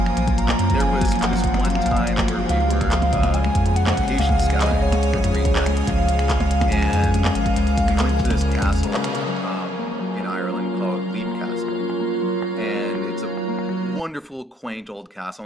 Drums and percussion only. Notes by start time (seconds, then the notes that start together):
0.06 finger snap
0.17 closed hi-hat
0.28 kick, closed hi-hat
0.38 closed hi-hat
0.49 clap, percussion blips
0.59 closed hi-hat
0.70 kick, closed hi-hat
0.80 closed hi-hat
1.01 kick, closed hi-hat
1.05 closed hi-hat
1.08 finger snap, closed hi-hat
1.12 closed hi-hat
1.16 closed hi-hat
1.19 clap, closed hi-hat
1.23 closed hi-hat
1.33 closed hi-hat, percussion blips
1.40 closed hi-hat
1.44 kick, closed hi-hat
1.47 closed hi-hat
1.54 finger snap, closed hi-hat, percussion blips
1.60 closed hi-hat
1.65 closed hi-hat
1.70 closed hi-hat
1.75 finger snap
1.86 finger snap, closed hi-hat
1.91 kick
1.97 closed hi-hat
2.07 closed hi-hat
2.18 kick, clap
2.28 finger snap, closed hi-hat
2.49 closed hi-hat
2.71 closed hi-hat
2.81 finger snap, kick, closed hi-hat
2.92 clap, closed hi-hat
3.02 closed hi-hat, percussion blips
3.13 kick, closed hi-hat
3.23 finger snap, closed hi-hat, percussion blips
3.34 closed hi-hat
3.44 finger snap
3.55 kick, closed hi-hat
3.66 closed hi-hat
3.76 closed hi-hat
3.87 clap, percussion blips
3.97 kick, closed hi-hat
4.08 closed hi-hat
4.18 closed hi-hat
4.29 kick
4.40 closed hi-hat
4.50 finger snap, closed hi-hat
4.61 clap, closed hi-hat
4.66 closed hi-hat
4.71 kick, percussion blips
4.92 finger snap, closed hi-hat, percussion blips
5.03 closed hi-hat
5.14 finger snap, kick
5.24 finger snap, closed hi-hat
5.35 closed hi-hat
5.45 kick, closed hi-hat
5.56 clap
5.66 finger snap, closed hi-hat
5.77 closed hi-hat
5.87 kick, closed hi-hat
6.09 closed hi-hat
6.19 finger snap, closed hi-hat
6.30 kick, clap, closed hi-hat
6.40 closed hi-hat, percussion blips
6.51 closed hi-hat
6.61 finger snap, kick, closed hi-hat, percussion blips
6.72 closed hi-hat
6.83 finger snap
6.93 closed hi-hat
7.04 kick, closed hi-hat
7.14 closed hi-hat
7.25 clap, percussion blips
7.35 closed hi-hat
7.46 kick, closed hi-hat
7.56 closed hi-hat
7.67 closed hi-hat
7.78 kick, closed hi-hat
7.88 finger snap, closed hi-hat
7.99 clap, closed hi-hat
8.09 closed hi-hat
8.20 kick
8.25 closed hi-hat
8.30 finger snap, closed hi-hat, percussion blips
8.41 closed hi-hat
8.52 finger snap, closed hi-hat
8.59 finger snap, kick
8.62 finger snap, closed hi-hat
8.66 finger snap
8.69 finger snap, closed hi-hat
8.83 closed hi-hat
8.94 clap
9.04 finger snap, closed hi-hat
9.15 closed hi-hat
9.57 finger snap
9.99 finger snap
10.21 finger snap
10.31 finger snap
11.26 finger snap
11.29 finger snap
11.32 finger snap
11.34 finger snap
11.68 finger snap
11.90 finger snap
12.00 finger snap
12.42 finger snap
12.95 finger snap
13.37 finger snap
13.59 finger snap
13.69 finger snap